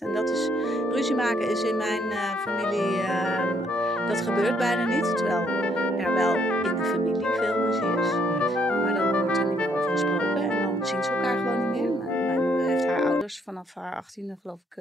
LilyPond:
<<
  \new Staff \with { instrumentName = "Flute" } { \time 2/4 \key bes \major \tempo 4 = 100 r2 | r2 | r2 | r2 |
r2 | r2 | \key f \major r2 | r2 |
r2 | r2 | f''8 c''8 f''8 c''8 | }
  \new Staff \with { instrumentName = "Oboe" } { \time 2/4 \key bes \major c''4 d''4 | d''4 c''8 g'8 | bes'16 ees''16 d''8 c''16 bes'16 c''8 | d''8 bes'16 a'16 g'16 f'16 f'8 |
a'16 d''16 c''8 bes'16 a'16 bes'8 | c''8 a'16 g'16 f'16 ees'16 r8 | \key f \major c''16 f''16 e''8 d''16 c''16 d''8 | d''16 g''16 f''8 e''16 d''16 g'8 |
a'16 d''16 c''8 bes'8 a'8 | g'4. r8 | a'8 c''8 a'8 c''8 | }
  \new Staff \with { instrumentName = "Clarinet" } { \time 2/4 \key bes \major f'8 ees'8 d'4 | f'4 f'8 r8 | r8 bes8 c'8 c'8 | r8 bes4 bes8 |
a8 a8 c'8 c'8 | c'8 c'4 c'8 | \key f \major r8 c'8 d'8 d'8 | r8 d'8 e'8 e'8 |
r8 d'8 d'8 d'8 | r8 e'4 e'8 | c'8 f'8 c'8 f'8 | }
  \new Staff \with { instrumentName = "French horn" } { \clef bass \time 2/4 \key bes \major c'4 bes4 | a4 a8 r8 | r8 f8 f8 f8 | r8 f4 f8 |
f8 f8 g8 g8 | a8 a4 a8 | \key f \major r8 a8 f8 f8 | r8 gis8 g8 g8 |
r8 f8 g8 g8 | r8 g4 bes8 | c'4. d'8 | }
  \new Staff \with { instrumentName = "Bassoon" } { \clef bass \time 2/4 \key bes \major f,2~ | f,4. r8 | bes,4 a,4 | bes,4 bes,4 |
f,4 e,4 | f,4 f,4 | \key f \major a,4 bes,4 | b,4 c4 |
d4 bes,4 | c4 c4 | f,2 | }
>>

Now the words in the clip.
En dat is, ruzie maken is in mijn familie, ehm, dat gebeurt bijna niet. Terwijl er wel in de familie veel ruzie is. Ja. Maar dan wordt er niet meer over gesproken. En dan zien ze elkaar gewoon niet meer. Mijn, mijn moeder heeft haar ouders vanaf haar achttiende, geloof ik,